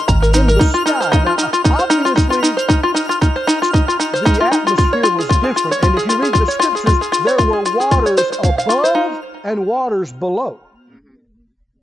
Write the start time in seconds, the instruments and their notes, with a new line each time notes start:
Already playing: synth texture F6
0.08 sub bass G#1, five-string banjo A#5, kick, cabasa
0.22 five-string banjo A#4, cabasa
0.34 five-string banjo D#4, cabasa
0.48 five-string banjo A#4, cabasa
0.59 five-string banjo D#4, kick, cabasa
0.74 five-string banjo F4
0.86 five-string banjo D#4, cabasa
1.00 five-string banjo C5, cabasa
1.12 five-string banjo D#4, kick, cabasa
1.26 five-string banjo F4
1.38 five-string banjo D#4, cabasa
1.53 five-string banjo F4, cabasa
1.64 five-string banjo D#4, kick, cabasa
1.79 five-string banjo C5, cabasa
1.90 five-string banjo D#4, cabasa
2.05 five-string banjo F4, cabasa
2.16 five-string banjo D#4, kick, cabasa
2.30 five-string banjo F4, cabasa
2.43 five-string banjo D#4, cabasa
2.57 five-string banjo C5, cabasa
2.68 five-string banjo D#4, kick, cabasa
2.83 five-string banjo F4
2.94 five-string banjo D#4, cabasa
3.09 five-string banjo F4, cabasa
3.21 five-string banjo D#4, kick, cabasa
3.36 five-string banjo C5
3.47 five-string banjo D#4, cabasa
3.62 five-string banjo F4, cabasa
3.73 five-string banjo D#4, kick, cabasa
3.88 five-string banjo F4, cabasa
3.99 five-string banjo D#4, cabasa
4.14 five-string banjo C5, cabasa
4.25 five-string banjo D#4, kick, cabasa
4.34 cabasa
4.40 five-string banjo F4
4.51 five-string banjo D#4, cabasa
4.67 five-string banjo F4, cabasa
4.78 five-string banjo F4, kick, cabasa
4.93 five-string banjo C#5
5.03 five-string banjo F4, cabasa
5.19 five-string banjo G#4, cabasa
5.29 five-string banjo F4, kick, cabasa
5.44 five-string banjo G#4
5.56 five-string banjo F4, cabasa
5.71 five-string banjo C#5, cabasa
5.83 five-string banjo F4, kick, cabasa
5.97 five-string banjo G#4, cabasa
6.09 five-string banjo F4, cabasa
6.22 five-string banjo G#4, cabasa
6.33 five-string banjo F4, kick, cabasa
6.48 five-string banjo C#5, cabasa
6.59 five-string banjo F4, cabasa
6.75 five-string banjo G#4, cabasa
6.86 five-string banjo F4, kick, cabasa
7.01 five-string banjo G#4, cabasa
7.12 five-string banjo F4, cabasa
7.27 five-string banjo C#5, cabasa
7.38 five-string banjo F4, kick, cabasa
7.53 five-string banjo G#4
7.65 five-string banjo F4, cabasa
7.80 five-string banjo G#4, cabasa
7.91 five-string banjo F4, kick, cabasa
8.06 five-string banjo C#5, cabasa
8.17 five-string banjo C5, cabasa
8.32 five-string banjo C5, cabasa
8.43 five-string banjo F5, kick, cabasa
8.58 five-string banjo F5, cabasa
8.69 five-string banjo F4, cabasa
8.84 five-string banjo C5, cabasa
8.95 five-string banjo D#4